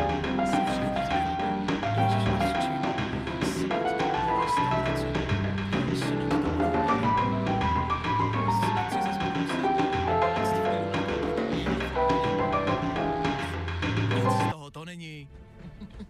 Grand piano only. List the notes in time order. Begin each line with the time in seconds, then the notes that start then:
Already playing: D3 G#3 C4
0.23 F3 G3 C4
0.39 F5
0.53 G5
0.66 F3 G3 C4 D#5
0.96 F5
1.11 G5
1.39 G3 A#3 D4
1.83 F5
1.97 G3 A#3 C#4 G5
2.12 E5
2.40 F5
2.55 F3 C4 E4 G5
3.27 F3 C4 E4
3.70 F3 A3 B3 E4 F5
3.85 F#5
3.99 G5
4.14 A5
4.28 F3 A3 B3 E4 B5
4.38 C6
4.47 B5
4.57 A5
4.71 E5
4.85 E3 A3 D4
6.01 E3 A3 D4
6.59 F3 G#3 D4 F5
6.74 A5
6.89 D6
7.03 B5
7.17 G3 B3 C4 C6
7.32 E5
7.47 G5
7.61 B5
7.76 C6
7.90 D6
8.05 B5
8.20 C6
8.33 G3 A#3 C#4 C#6
8.48 A#5
8.63 A5
8.77 F#5
8.91 G3 A#3 C#4 G5
9.48 F3 C4 E4
9.63 G4 G5
10.03 G#5
10.07 A4 E5 F5 A5
10.22 C5 F5 A5 C6
10.36 A4 E5 F5 A5
10.66 F4 B4 D5 F5
11.08 A3 B3 F4
11.95 B4 E5 G5 B5
12.23 E3 B3 D4
12.39 C5 E5 G5 C6
12.53 D5 D6
12.68 C5 E5 G5 C6
12.95 E3 G#3 D4 G#4 E5 F5 G#5
14.10 C3 G3 B3
14.25 C5 G5 A5 C6